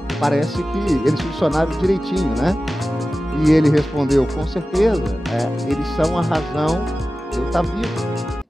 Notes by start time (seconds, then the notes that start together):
Already playing: A#1 F3 G#3 A#3 C#4 G#4 A#4 F5
0.09 A#2 G#4, snare, darbuka ka
0.21 F3 A#3 C#4 C5, shaker
0.42 C#4, shaker
0.53 A#1 F3 A#3 F4 G#4 A#4, kick, shaker
0.74 F4
0.87 G#4, darbuka dum, shaker
1.06 A#2 C4, darbuka ka, shaker
1.19 A#3 D#4, kick, snare, darbuka tek, shaker
1.38 A#4, darbuka dum
1.51 A#1 F3, shaker
1.71 G#4, darbuka tek, shaker
1.84 A#3 C#4, kick, shaker
2.03 C#4
2.15 A#1 F3 A#3 C#4 A#4, shaker
2.35 F4, shaker
2.48 G#4, kick, shaker
2.68 A#2 C4, snare, darbuka tek
2.80 F3 A#3 C#4 F4 C5, darbuka tek, darbuka dum, shaker
2.99 A#4, darbuka ka, shaker
3.11 A#1 F3 A#3 G#4, kick, shaker
3.32 G#4
3.45 A#3, darbuka dum, shaker
3.64 A#2 C#4, darbuka ka, darbuka tek, shaker
3.77 A#4, kick, snare, darbuka tek, shaker
3.97 F4, darbuka dum
4.09 A#1 G#4, shaker
4.29 C4, darbuka tek, shaker
4.42 A#3, kick, shaker
4.61 A#4, darbuka tek
4.73 A#1 F3 A#3 A#4, darbuka ka, darbuka tek, shaker
4.93 G#4, shaker
5.06 A#3, kick, darbuka ka, shaker
5.25 A#2 C#4, snare, darbuka ka
5.37 F3 A#3 C#4 A#4 C5, shaker
5.58 F4, shaker
5.69 A#1 G#3 A#3 G#4, kick, shaker
5.73 G#4
5.90 C4
6.03 A#3, darbuka dum, shaker
6.22 A#2 A#4, darbuka ka, shaker
6.34 F3 F#4, kick, snare, darbuka tek, shaker
6.54 G#4, darbuka dum
6.67 A#1 A#3, shaker
6.87 C#4, darbuka tek, shaker
7.00 F4 A#4, kick, shaker
7.19 F4
7.31 A#1 F3 A#3 G#4 A#4, shaker
7.51 C4, shaker
7.64 A#3, kick, shaker
7.83 A#2 A#4, snare, darbuka tek
7.95 F3 A#3 C#4 G#4 C5, darbuka tek, darbuka dum, shaker
8.16 G#4, darbuka ka, shaker
8.27 A#1 F3 A#3 G#4, kick, shaker